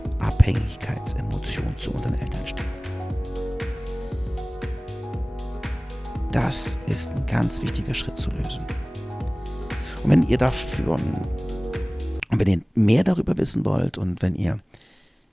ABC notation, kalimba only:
X:1
M:4/4
L:1/16
Q:"Swing 16ths" 1/4=118
K:G#m
V:1 name="Kalimba"
G G f z2 d z g B G z G z2 B g | F F e z2 c z f A F A A z F A c | G G f z2 d z g B G z G z2 B g | E E d z2 B z e G E z E z2 G e |
G G f z2 d z g B G z G z2 B g | F F e z2 c z f A F F A z2 E F |]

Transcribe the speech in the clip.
Abhängigkeitsemotion zu unseren Eltern stehen. Das ist ein ganz wichtiger Schritt zu lösen. Und wenn ihr dafür, wenn ihr mehr darüber wissen wollt und wenn ihr